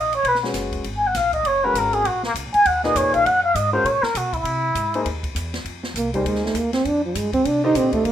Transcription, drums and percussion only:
0.13 ride soft
0.25 ride medium
0.35 snare soft
0.44 snare soft
0.54 snare soft
0.54 hi-hat pedal medium
0.54 ride medium
0.72 kick medium
0.72 ride soft
0.84 ride medium
1.14 snare soft
1.14 hi-hat pedal medium
1.14 ride medium
1.33 kick medium
1.33 ride soft
1.45 ride medium
1.75 hi-hat pedal medium
1.75 ride medium
1.93 ride soft
2.05 ride medium
2.23 snare medium
2.35 hi-hat pedal medium
2.35 ride medium
2.54 ride soft
2.65 ride medium
2.83 snare soft
2.96 hi-hat pedal medium
2.96 ride medium
3.14 ride soft
3.26 ride medium
3.55 hi-hat pedal medium
3.55 ride medium
3.86 ride medium
4.03 snare medium
4.15 hi-hat pedal medium
4.15 ride medium
4.33 kick medium
4.33 ride soft
4.45 ride medium
4.75 hi-hat pedal medium
4.75 ride medium
4.94 ride soft
5.06 ride medium
5.23 kick medium
5.23 ride soft
5.36 hi-hat pedal medium
5.36 ride medium
5.54 snare medium
5.54 ride soft
5.65 ride medium
5.83 snare medium
5.96 hi-hat pedal medium
5.96 ride medium
6.14 kick soft
6.14 ride soft
6.26 ride medium
6.35 snare soft
6.46 snare soft
6.55 hi-hat pedal medium
6.55 ride medium
6.73 snare medium
6.73 ride soft
6.85 ride medium
7.15 hi-hat pedal medium
7.15 ride medium
7.33 kick medium
7.33 ride soft
7.45 ride medium
7.75 hi-hat pedal medium
7.75 ride medium
7.93 kick medium
7.93 ride soft
8.05 ride medium

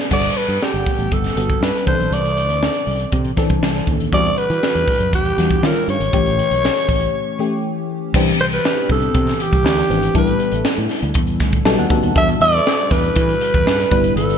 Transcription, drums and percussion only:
0.00 snare medium
0.11 kick loud
0.11 crash medium
0.24 closed hi-hat soft
0.37 closed hi-hat medium
0.49 closed hi-hat soft
0.63 snare loud
0.74 closed hi-hat soft
0.86 kick medium
0.86 open hi-hat medium
1.00 closed hi-hat soft
1.11 kick medium
1.11 closed hi-hat medium
1.24 snare soft
1.24 closed hi-hat medium
1.37 closed hi-hat medium
1.50 kick medium
1.50 closed hi-hat medium
1.63 snare loud
1.76 snare soft
1.76 closed hi-hat medium
1.87 kick loud
1.87 closed hi-hat medium
2.00 closed hi-hat medium
2.12 closed hi-hat medium
2.25 closed hi-hat medium
2.37 closed hi-hat medium
2.49 closed hi-hat medium
2.63 snare loud
2.74 closed hi-hat soft
2.86 open hi-hat medium
3.00 closed hi-hat medium
3.12 kick loud
3.12 closed hi-hat medium
3.25 closed hi-hat soft
3.37 kick loud
3.37 snare soft
3.37 closed hi-hat medium
3.50 kick medium
3.50 closed hi-hat medium
3.63 snare loud
3.75 snare soft
3.75 closed hi-hat soft
3.87 kick medium
3.87 closed hi-hat medium
4.00 closed hi-hat medium
4.13 kick loud
4.13 closed hi-hat medium
4.26 closed hi-hat medium
4.38 closed hi-hat medium
4.50 closed hi-hat soft
4.63 snare loud
4.75 closed hi-hat soft
4.88 kick medium
4.88 open hi-hat medium
5.01 closed hi-hat medium
5.13 kick loud
5.13 closed hi-hat medium
5.25 closed hi-hat medium
5.38 snare soft
5.38 closed hi-hat medium
5.50 kick medium
5.50 closed hi-hat medium
5.63 snare loud
5.76 closed hi-hat medium
5.89 closed hi-hat medium
6.00 closed hi-hat medium
6.13 kick loud
6.13 closed hi-hat medium
6.26 closed hi-hat medium
6.39 closed hi-hat medium
6.51 closed hi-hat medium
6.65 snare loud
6.76 closed hi-hat soft
6.89 kick medium
6.89 open hi-hat medium
7.01 closed hi-hat medium
8.14 kick loud
8.14 crash medium
8.27 closed hi-hat medium
8.40 closed hi-hat medium
8.52 closed hi-hat medium
8.65 snare loud
8.77 closed hi-hat medium
8.90 kick medium
8.90 open hi-hat medium
9.02 closed hi-hat medium
9.15 kick loud
9.15 closed hi-hat medium
9.27 snare soft
9.27 closed hi-hat medium
9.40 closed hi-hat medium
9.53 kick loud
9.53 closed hi-hat medium
9.66 snare loud
9.79 snare soft
9.79 closed hi-hat medium
9.91 closed hi-hat medium
10.03 closed hi-hat medium
10.15 kick loud
10.15 closed hi-hat medium
10.27 closed hi-hat medium
10.39 closed hi-hat medium
10.52 closed hi-hat soft
10.65 snare loud
10.77 closed hi-hat soft
10.89 snare soft
10.89 open hi-hat medium
11.02 closed hi-hat medium
11.14 kick loud
11.14 closed hi-hat medium
11.27 closed hi-hat medium
11.40 kick loud
11.40 snare soft
11.40 closed hi-hat medium
11.52 kick medium
11.52 closed hi-hat medium
11.65 snare loud
11.78 closed hi-hat medium
11.90 kick medium
11.90 closed hi-hat medium
12.03 closed hi-hat medium
12.15 kick loud
12.15 closed hi-hat medium
12.29 closed hi-hat medium
12.41 closed hi-hat medium
12.53 closed hi-hat medium
12.67 snare loud
12.79 closed hi-hat medium
12.91 kick loud
12.91 snare soft
12.91 open hi-hat medium
13.04 closed hi-hat medium
13.16 kick loud
13.16 closed hi-hat medium
13.29 closed hi-hat medium
13.41 closed hi-hat medium
13.54 kick medium
13.54 closed hi-hat medium
13.67 snare loud
13.80 snare soft
13.80 closed hi-hat medium
13.92 kick loud
13.92 closed hi-hat medium
14.04 closed hi-hat medium
14.17 closed hi-hat medium
14.30 closed hi-hat medium

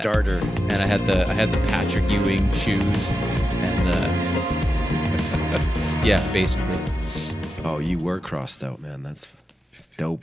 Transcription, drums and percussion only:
0.14 kick loud
0.14 high bongo medium
0.14 cabasa soft
0.29 high conga medium
0.29 cabasa soft
0.42 high bongo medium
0.42 high conga medium
0.57 mid tom medium
0.57 cabasa medium
0.70 snare medium
0.70 cabasa medium
0.85 high bongo soft
0.85 cabasa soft
1.12 kick medium
1.12 high bongo medium
1.12 cabasa medium
1.26 cabasa soft
1.41 cabasa soft
1.54 kick loud
1.54 mid tom medium
1.54 high bongo soft
1.69 snare medium
1.69 cabasa medium
1.82 high bongo medium
1.82 cabasa medium
1.96 kick medium
1.96 cabasa soft
2.10 low conga medium
2.24 high bongo soft
2.24 cabasa medium
2.38 kick loud
2.38 low conga medium
2.38 cabasa medium
2.52 high bongo medium
2.52 high conga medium
2.52 cabasa soft
2.66 high conga medium
2.81 mid tom medium
2.81 cabasa medium
2.94 snare medium
2.94 high bongo medium
2.94 cabasa medium
3.08 low conga medium
3.08 cabasa soft
3.22 high bongo medium
3.36 kick medium
3.36 low conga medium
3.36 cabasa medium
3.51 cabasa soft
3.64 high bongo soft
3.64 cabasa soft
3.78 kick loud
3.92 snare medium
3.92 mid tom medium
3.92 high bongo medium
3.92 cabasa medium
4.07 cabasa medium
4.21 cabasa soft
4.35 high bongo soft
4.49 cabasa medium
4.62 kick loud
4.62 high bongo medium
4.62 cabasa medium
4.77 high conga medium
4.77 cabasa soft
4.90 high conga medium
5.05 mid tom medium
5.05 high bongo soft
5.05 cabasa medium
5.19 snare medium
5.19 cabasa medium
5.33 high bongo medium
5.33 cabasa soft
5.61 kick medium
5.61 cabasa medium
5.75 high bongo soft
5.75 cabasa soft
5.90 cabasa soft
6.03 kick loud
6.03 mid tom medium
6.03 high bongo medium
6.18 snare medium
6.18 cabasa medium
6.31 cabasa medium
6.45 kick loud
6.45 high bongo soft
6.45 cabasa soft
6.60 low conga medium
6.73 high bongo medium
6.73 cabasa medium
6.86 kick loud
6.86 low conga medium
6.86 cabasa medium
7.01 high conga medium
7.01 cabasa soft
7.15 high bongo soft
7.15 high conga medium
7.30 mid tom medium
7.30 cabasa medium
7.43 snare medium
7.43 high bongo medium
7.43 cabasa medium
7.58 low conga medium
7.58 cabasa soft
7.86 kick medium
7.86 high bongo soft
7.86 low conga medium
7.86 cabasa medium
7.99 cabasa medium
8.14 high bongo medium
8.14 cabasa soft
8.27 kick loud
8.42 snare medium
8.42 mid tom medium
8.42 cabasa medium
8.55 high bongo soft
8.55 cabasa medium
8.70 cabasa soft
8.84 high bongo medium
8.98 cabasa medium

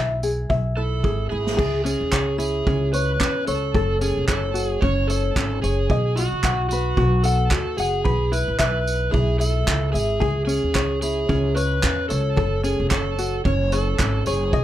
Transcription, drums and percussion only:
0.23 tambourine medium
0.50 kick loud
1.04 kick loud
1.47 snare loud
1.59 kick loud
1.59 crash medium
1.86 tambourine medium
2.13 kick loud
2.13 clap loud
2.40 tambourine medium
2.67 kick loud
2.94 tambourine medium
3.20 kick loud
3.20 clap loud
3.47 tambourine medium
3.74 kick loud
4.01 tambourine medium
4.28 kick loud
4.28 clap loud
4.55 tambourine medium
4.82 kick loud
5.10 tambourine medium
5.36 kick loud
5.36 clap loud
5.64 tambourine medium
5.90 kick loud
6.17 tambourine medium
6.44 kick loud
6.44 clap loud
6.71 tambourine medium
6.97 kick loud
7.24 tambourine medium
7.51 kick loud
7.51 clap loud
7.78 tambourine medium
8.05 kick loud
8.33 tambourine medium
8.60 kick loud
8.60 clap loud
8.87 tambourine medium
9.14 kick loud
9.41 tambourine medium
9.68 kick loud
9.68 clap loud
9.95 tambourine medium
10.22 kick loud
10.49 tambourine medium
10.75 kick loud
10.75 clap loud
11.02 tambourine medium
11.29 kick loud
11.57 tambourine medium
11.83 kick loud
11.83 clap loud
12.10 tambourine medium
12.37 kick loud
12.64 tambourine medium
12.91 kick loud
12.91 clap loud
13.19 tambourine medium
13.45 kick loud
13.72 tambourine medium
13.99 kick loud
13.99 clap loud
14.26 tambourine medium
14.53 kick loud

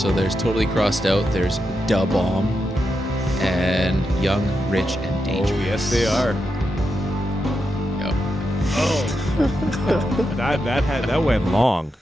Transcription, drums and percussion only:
0.09 kick loud
0.09 open hi-hat medium
0.60 kick medium
0.60 snare soft
0.77 snare loud
0.77 open hi-hat medium
1.27 kick medium
1.43 kick loud
1.43 open hi-hat medium
2.10 snare loud
2.10 open hi-hat medium
2.77 kick loud
2.77 open hi-hat medium
3.27 kick medium
3.27 snare soft
3.43 snare loud
3.43 open hi-hat medium
3.94 kick medium
4.10 kick loud
4.10 open hi-hat medium
4.77 snare loud
4.77 open hi-hat medium
5.44 kick loud
5.44 crash loud
5.94 kick medium
5.94 snare soft
6.11 snare loud
6.11 open hi-hat medium
6.61 kick medium
6.78 kick loud
6.78 open hi-hat medium
7.44 snare loud
7.44 open hi-hat medium
8.11 kick loud
8.11 open hi-hat medium
8.61 kick medium
8.61 snare soft
8.77 snare loud
8.77 open hi-hat medium
9.28 kick medium
9.44 kick loud
9.44 open hi-hat medium
10.11 snare loud
10.11 open hi-hat medium
10.78 kick loud
10.78 open hi-hat medium
11.29 kick medium
11.45 snare loud
11.45 open hi-hat medium

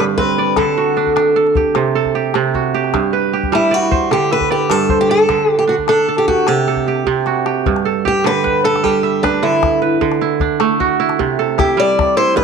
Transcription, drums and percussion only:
0.18 calabash thump medium
0.18 calabash click soft
0.47 calabash click soft
0.56 calabash thump medium
0.56 calabash click medium
0.96 calabash click soft
1.07 calabash thump soft
1.17 calabash click medium
1.47 calabash click soft
1.55 calabash thump medium
1.75 calabash click medium
2.05 calabash thump soft
2.05 calabash click soft
2.34 calabash click medium
2.54 calabash thump medium
2.54 calabash click soft
2.84 calabash click soft
2.94 calabash thump medium
2.94 calabash click medium
3.34 calabash click soft
3.43 calabash thump soft
3.53 calabash click medium
3.83 calabash click soft
3.92 calabash thump medium
4.12 calabash click medium
4.41 calabash thump soft
4.41 calabash click soft
4.70 calabash click medium
4.89 calabash thump medium
4.89 calabash click soft
5.19 calabash click soft
5.29 calabash thump medium
5.29 calabash click medium
5.39 calabash click soft
5.58 calabash click soft
5.78 calabash thump medium
5.78 calabash click soft
5.88 calabash click medium
6.28 calabash thump medium
6.28 calabash click soft
6.47 calabash click medium
6.67 calabash click soft
6.76 calabash thump soft
6.86 calabash click soft
6.96 calabash click soft
7.06 calabash thump soft
7.26 calabash click soft
7.46 calabash click medium
7.66 calabash thump medium
7.66 calabash click soft
7.76 calabash click soft
7.87 calabash click soft
8.06 calabash thump medium
8.26 calabash click medium
8.46 calabash thump medium
8.76 calabash click medium
8.85 calabash thump medium
9.24 calabash thump medium
9.24 calabash click medium
9.34 calabash click soft
9.52 calabash click soft
9.63 calabash thump medium
9.63 calabash click medium
10.01 calabash thump medium
10.01 calabash click soft
10.12 calabash click soft
10.21 calabash click soft
10.40 calabash thump medium
10.60 calabash click medium
10.80 calabash thump medium
11.09 calabash click medium
11.20 calabash thump medium
11.59 calabash thump medium
11.59 calabash click medium
11.69 calabash click soft
11.89 calabash click soft
11.99 calabash thump medium
11.99 calabash click medium
12.38 calabash thump medium
12.38 calabash click soft

